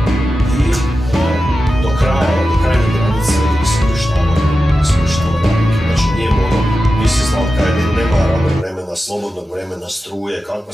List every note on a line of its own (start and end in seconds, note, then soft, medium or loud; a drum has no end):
0.00 0.58 D4 medium
0.00 0.58 E4 medium
0.00 0.58 G#4 medium
0.00 0.58 B4 medium
0.06 0.56 B1 medium
0.06 0.59 B2 loud
0.06 snare loud
0.06 open hi-hat soft
0.40 kick medium
0.40 snare soft
0.60 0.91 B1 medium
0.60 0.93 B2 loud
0.60 2.73 B3 medium
0.60 2.73 D#4 medium
0.60 2.73 F#4 medium
0.60 2.73 A4 medium
0.60 kick loud
0.60 open hi-hat soft
0.94 1.12 B1 medium
0.94 1.10 B2 medium
1.13 1.45 E2 medium
1.13 1.46 E3 medium
1.13 1.59 B4 medium
1.13 snare loud
1.13 open hi-hat soft
1.47 1.66 B1 medium
1.47 1.67 B2 medium
1.59 1.70 A4 medium
1.66 1.99 B1 medium
1.66 1.95 B2 medium
1.66 2.01 D#5 medium
1.66 kick medium
1.66 open hi-hat soft
2.01 2.20 F#2 medium
2.01 2.21 F#3 medium
2.01 2.20 C#5 medium
2.01 kick medium
2.20 2.71 E2 medium
2.20 2.74 E3 loud
2.20 2.77 B4 medium
2.20 snare loud
2.20 open hi-hat soft
2.54 kick medium
2.54 snare soft
2.74 3.06 A1 medium
2.74 3.08 A2 loud
2.74 4.88 C#4 medium
2.74 4.88 E4 medium
2.74 4.88 G4 medium
2.74 4.88 A4 medium
2.74 3.10 C#5 medium
2.74 kick loud
2.74 open hi-hat soft
3.08 3.27 A1 medium
3.08 3.25 A2 medium
3.08 3.62 B4 medium
3.27 3.60 D2 medium
3.27 3.61 D3 loud
3.27 snare loud
3.27 open hi-hat medium
3.62 3.81 A1 medium
3.62 3.82 A2 medium
3.62 3.81 B4 medium
3.82 4.14 A1 medium
3.82 4.10 A2 medium
3.82 4.71 C#5 loud
3.82 kick medium
3.82 open hi-hat medium
4.16 4.35 E2 medium
4.16 4.35 E3 loud
4.16 kick medium
4.35 4.86 D2 medium
4.35 4.89 D3 loud
4.35 snare loud
4.35 open hi-hat medium
4.69 4.91 E5 medium
4.69 kick medium
4.89 5.21 E1 medium
4.89 5.23 E2 loud
4.89 7.03 D4 medium
4.89 7.03 E4 medium
4.89 7.03 G#4 medium
4.89 7.03 B4 medium
4.89 5.94 C#5 loud
4.89 kick loud
4.89 open hi-hat soft
5.23 5.42 E1 medium
5.23 5.40 E2 medium
5.23 snare soft
5.43 5.75 A1 medium
5.43 5.77 A2 medium
5.43 snare loud
5.43 open hi-hat soft
5.78 5.96 E1 medium
5.78 5.97 E2 medium
5.97 6.29 E1 medium
5.97 6.25 E2 medium
5.97 7.09 B4 medium
5.97 kick medium
5.97 open hi-hat soft
6.31 6.50 B1 medium
6.31 6.51 B2 medium
6.31 kick medium
6.51 7.01 A1 medium
6.51 7.05 A2 loud
6.51 snare loud
6.51 open hi-hat soft
6.85 kick medium
7.05 7.37 B1 medium
7.05 7.37 B2 loud
7.05 8.64 D#4 medium
7.05 8.64 F#4 medium
7.05 8.64 A4 medium
7.05 8.64 B4 medium
7.05 7.37 D#5 medium
7.05 kick loud
7.05 open hi-hat soft
7.38 7.57 B1 medium
7.38 7.55 B2 medium
7.38 8.08 D#5 medium
7.38 snare soft
7.58 7.90 E2 medium
7.58 7.92 E3 loud
7.58 snare loud
7.58 open hi-hat soft
7.92 8.11 B1 medium
7.92 8.12 B2 medium
8.12 8.63 E2 medium
8.12 8.64 E3 loud
8.12 kick medium
8.12 snare medium
8.29 high tom medium
8.48 snare medium
8.57 mid tom medium